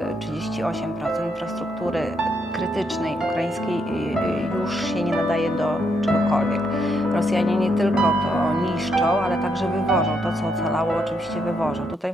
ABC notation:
X:1
M:12/8
L:1/8
Q:3/8=62
K:Am
V:1 name="Grand piano"
z3 e3 a3 f3 | e3 d3 e4- e z | [K:Em] b3 g3 f3 e3 |]
V:2 name="Grand piano"
A,,, A, E c A, E,, A, E,, E c A, E,, | ^G,,, B, D B B, ^G,, G,,, B, D B B, G,, | [K:Em] G,,, B, E B B, G,, A,,, A, E c A, E,, |]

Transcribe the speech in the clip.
38% y, infrastruktury krytycznej ukraińskiej y, już się nie nadaje do czegokolwiek. Rosjanie nie tylko to niszczą, ale także wywożą. To, co ocalało, oczywiście wywożą. Tutaj